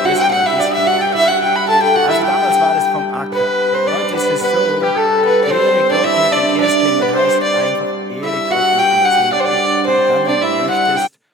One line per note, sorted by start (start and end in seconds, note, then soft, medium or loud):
0.00 3.33 G2 medium
0.05 0.19 F#4 medium
0.05 0.18 F#5 medium
0.05 0.22 F#5 medium
0.18 0.46 G4 medium
0.18 0.30 G5 medium
0.18 0.32 G5 medium
0.31 0.48 F#5 medium
0.31 0.38 F#5 medium
0.37 0.46 F#5 medium
0.37 0.42 G5 medium
0.45 0.58 E4 medium
0.45 0.61 E5 medium
0.45 0.62 E5 medium
0.58 0.86 D4 medium
0.58 0.73 D5 medium
0.58 0.76 D5 medium
0.73 0.89 E5 medium
0.73 0.88 E5 medium
0.87 1.01 F#4 medium
0.87 1.03 F#5 medium
0.98 1.15 G4 medium
0.98 1.15 G5 medium
0.98 1.14 G5 medium
0.98 1.01 A5 medium
1.13 1.27 E4 medium
1.13 1.29 E5 medium
1.13 1.29 E5 loud
1.27 1.42 F#4 medium
1.27 1.68 F#5 medium
1.27 1.42 F#5 medium
1.42 1.68 G4 medium
1.42 1.57 G5 medium
1.56 1.68 B5 medium
1.68 1.82 A4 medium
1.68 1.83 A5 medium
1.68 1.82 A5 medium
1.81 1.97 G4 medium
1.81 1.96 G5 medium
1.81 1.97 G5 medium
1.95 2.09 F#4 medium
1.95 2.08 F#5 medium
1.95 2.09 F#5 medium
2.09 2.22 E4 medium
2.09 2.24 E5 medium
2.09 2.22 E5 medium
2.23 3.01 G4 medium
2.23 3.05 G5 medium
2.23 3.01 G5 medium
3.32 7.68 G2 medium
3.32 3.72 B3 medium
3.32 3.76 B4 medium
3.32 3.84 B4 medium
3.73 3.87 C4 medium
3.73 3.89 C5 medium
3.86 4.15 D4 medium
3.86 4.00 D5 medium
3.86 4.14 D5 medium
4.13 4.40 B3 medium
4.13 4.40 B4 medium
4.41 4.84 B3 medium
4.41 4.80 B4 medium
4.41 4.85 B4 medium
4.81 4.95 G3 medium
4.81 4.99 G4 medium
4.81 4.98 G4 medium
4.96 5.21 A3 medium
4.96 5.51 A4 medium
4.96 5.24 A4 medium
5.23 5.49 B3 medium
5.23 5.43 B4 medium
5.44 5.52 D5 medium
5.50 5.88 C4 medium
5.50 5.91 C5 medium
5.50 5.95 C5 medium
5.90 6.04 D4 medium
5.90 6.06 D5 medium
5.90 6.08 D5 medium
6.04 6.31 E4 medium
6.04 6.34 E5 loud
6.04 6.32 E5 medium
6.31 6.57 D4 medium
6.31 6.45 D5 medium
6.31 6.60 D5 medium
6.59 7.01 D4 medium
6.59 6.98 D5 medium
6.59 7.04 D5 medium
7.00 7.12 B3 medium
7.00 7.07 B4 medium
7.00 7.15 B4 medium
7.13 7.64 C4 medium
7.13 7.40 C5 medium
7.41 7.67 D5 medium
7.41 7.68 D5 medium
7.68 11.08 G2 medium
8.22 8.48 E4 medium
8.22 8.48 E5 medium
8.22 8.53 E5 medium
8.51 8.79 F#4 medium
8.51 8.81 F#5 medium
8.51 8.80 F#5 loud
8.78 9.06 G4 medium
8.78 9.07 G5 medium
8.78 9.06 G5 medium
9.05 9.33 F#4 medium
9.05 9.34 F#5 medium
9.05 9.32 F#5 medium
9.33 9.45 D4 medium
9.33 9.41 D5 medium
9.33 9.46 D5 medium
9.40 9.47 C5 medium
9.45 9.84 D4 medium
9.45 9.86 D5 loud
9.45 9.84 D5 medium
9.87 10.29 C4 medium
9.87 10.24 C5 medium
9.87 10.29 C5 medium
10.28 10.41 D4 medium
10.28 10.41 D5 medium
10.28 10.43 D5 medium
10.41 10.97 E4 medium
10.41 10.66 E5 medium
10.41 10.68 E5 medium
10.69 10.94 F#5 medium
10.69 10.98 F#5 medium
10.95 11.08 G4 medium
10.95 11.08 G5 medium